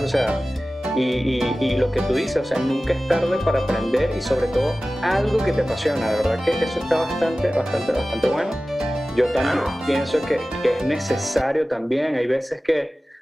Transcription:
Already playing: E5
0.00 B1 G2
0.14 G5
0.26 C2 E3 G3 C4 E4 C5 D5 G5
0.42 C4 E4 E5
0.55 D2 D3 D5
0.83 D3 A3 D4 F#4 D5 A5
1.12 B1 A2
1.40 A1 D3 A3 D4 F#4 D5 A5
1.55 D4 F#4 D5
1.69 G1 G2
1.80 A#4
1.85 B4
1.97 D3 G3 B3 D4 G4 D5 G5
2.13 E5
2.26 D2 D3 D5
2.41 B4
2.54 D3 G3 B3 D4 G4 B4 D5 G5
2.69 B3 G4 C5
2.83 C2 C3
3.11 E3 G3 C4 E4 C5 G5
3.26 G4
3.40 G1 G2 G4
3.55 E4 C5
3.68 E3 G3 C4 E4 G4 C5 G5
3.83 C4 E4
3.96 G1 D3 G3 D5
4.11 D4 E5
4.24 G1 G3 B3 E4 B4 G5
4.39 B3 E4 G4
4.53 A1 A2 G3 G5
4.68 D4
4.81 B1 B2 D3 B3 E4 B4 G5
4.96 G3
5.10 C2 C3 E3 C5
5.25 C5
5.38 C2 E3 G3 C4 E4 C5 D5 G5
5.54 C4 E4 G4
5.67 D2 G2 G3 E5
5.82 E4 E5
5.95 E2 E3 G3 C4 E4 C5 E5 G5
6.10 G3 C4 E4
6.24 F2 A3 F5
6.39 C4 G5
6.52 D2 F3 A3 C4 F4 C5 A5
6.67 C4 F4
6.81 E2 C3 A3 A5
6.96 C4
7.09 F2 F3 A3 C4 F4 C5 A5
7.24 A3 C4 F4
7.38 G2 D3 D5
7.53 D4 D5
7.66 D3 G3 B3 G4 D5 E5 G5
7.80 B3 G4
7.95 D2 D3 G3 G5
8.10 D4
8.23 D3 G3 B3 G4 D5 G5
8.38 G3
8.52 D2 D3 D4
8.67 D5
8.79 C2 D3 A3 D4 F4 G4 D5 A5
8.95 D4 E5
9.08 D2 A2 A3
9.23 D4 F5
9.37 E2 G2 A3 D4 F4 D5 E5 A5
9.52 G4 F5
9.66 F2 A3 G5
9.81 C4 F5
9.94 F3 A3 C4 F4 C5 A5
10.09 F4 E5
10.23 E2 E3 A3 F5
10.38 C4 C5
10.51 F2 F3 C4 F4 C5 A5
10.66 A3
10.80 G2 G3 D4 D5
10.95 G3 E5
11.08 G3 B3 F4 B4 G5
11.23 D4
11.37 A1 D3 B3 F5

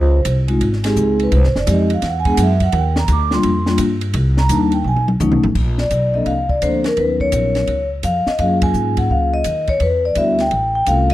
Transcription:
Already playing: C#2 C5
0.25 C2, kick, hi-hat pedal, ride
0.48 G#3 C4 D#4 F4, ride
0.61 G#1, kick, ride
0.73 snare
0.84 G#3 C4 D#4 G4 G#4, snare, ride
0.96 C#2, kick, hi-hat pedal
1.01 G#4
1.19 B4, ride
1.32 C2 C5, kick, ride
1.43 G#1, snare
1.55 F1 D5, snare
1.66 F2 G#3 C4 D#4 G4, kick, hi-hat pedal, ride
1.72 D#5
1.90 F5, ride
2.02 E2, kick, snare, ride
2.07 F#5
2.20 G#5
2.25 G#3 B3 D4 G#4, kick, ride
2.30 F#5
2.37 F#2, kick, hi-hat pedal, ride
2.42 E5
2.60 F#5, kick, ride
2.72 D#2, kick, ride
2.78 G5
2.96 A#5, snare
3.08 D2, kick, hi-hat pedal, ride
3.13 D6
3.31 G3 A#3 D4 F4 C6, snare
3.43 F2, kick, ride
3.66 G3 A#3 D4 F4, snare
3.78 G2, kick, hi-hat pedal, ride
4.01 ride
4.14 C2, kick, ride
4.37 A#5, snare
4.49 D#2 G3 A#3 D4 D#4 A5, kick, hi-hat pedal, ride
4.72 G5, ride
4.84 B1 G#5
4.96 high tom
5.08 high tom
5.20 C#2 F#3 A3 C#4 D#4, hi-hat pedal, mid tom
5.32 B1, mid tom
5.43 A1, floor tom
5.55 A#1, kick, crash
5.78 D5, snare
5.91 B1, kick, hi-hat pedal, ride
6.14 F3 A#3 C4 D4 A4 D#5
6.26 C2 F5, kick, ride
6.49 D5, kick
6.62 D2 F3 A#3 C4 D4 A4 C5, kick, hi-hat pedal, ride
6.84 A#4, snare, ride
6.97 D#2 F#3 B3 C#4 D#4 A#4 B4, kick, ride
7.20 C#5, kick
7.32 A#1, kick, hi-hat pedal, ride
7.55 snare, ride
7.67 C#2, kick, ride
8.03 F2 F5, kick, hi-hat pedal, ride
8.26 D#5, muted upright bass stroke, snare
8.39 F#2 F#3 A#3 C#4 F4 G#4 F5, kick, ride
8.62 G#5, kick, ride
8.74 G#2, hi-hat pedal
8.97 F#5, kick, ride
9.10 C#2 F5, kick
9.34 D#5
9.44 D#2, kick, hi-hat pedal, ride
9.67 C#5, kick, ride
9.80 E2 B4, kick, ride
10.05 D5
10.15 D2 G3 B3 D4 E4 F#4 E5, kick, hi-hat pedal, ride
10.38 G5, snare, ride
10.51 A1, kick, ride
10.75 G5
10.86 C2 A3 C4 C#4 F4 A4 F5, kick, hi-hat pedal, ride
11.10 ride

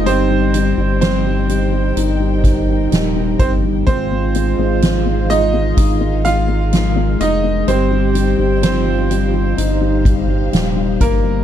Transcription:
Already playing: D#4 C5
0.06 G1 G3 C4 D#4 G4 C5 G5, closed hi-hat
0.31 G3
0.54 G3, closed hi-hat
0.77 G1 G3
1.01 G3 C4 D#4 C5, snare, closed hi-hat
1.26 G3
1.49 G3, closed hi-hat
1.73 G3
1.96 G1 D#4 A#4, closed hi-hat
2.20 G3
2.44 G3, kick, snare, closed hi-hat
2.68 G3
2.91 D#1 G3, snare, closed hi-hat
3.16 G3
3.39 G1 G3 C4 C5, kick, closed hi-hat
3.64 G3
3.87 G#1 G#3 C4 D#4 F4 G#4 C5 F5, kick, closed hi-hat
4.12 G#3
4.35 G#3, closed hi-hat
4.58 G#1 G#3
4.82 G#3, snare, closed hi-hat
5.06 G#3
5.30 G#3 D#4 D#5, closed hi-hat
5.54 G#3
5.77 G#1 D#4 A#4, kick, closed hi-hat
6.01 G#3
6.25 G#3 F4 F5, snare, closed hi-hat
6.49 G#3
6.73 G#3, snare, closed hi-hat
6.96 G#3
7.20 F1 G#3 D#4 D#5, closed hi-hat
7.44 G#3
7.67 G1 G3 C4 D#4 G4 C5 G5, closed hi-hat
7.91 G3
8.15 G3, closed hi-hat
8.38 G1 G3
8.63 G3 C4 F4 C5, snare, closed hi-hat
8.87 G3
9.11 G3, closed hi-hat
9.34 G3
9.57 G1 D#4 F5, closed hi-hat
9.81 G3
10.05 G3 G4, kick, closed hi-hat
10.29 G3
10.53 D#1 G3, snare, closed hi-hat
10.77 G3
11.00 G1 G3 A#3 A#4, kick, closed hi-hat
11.24 G3

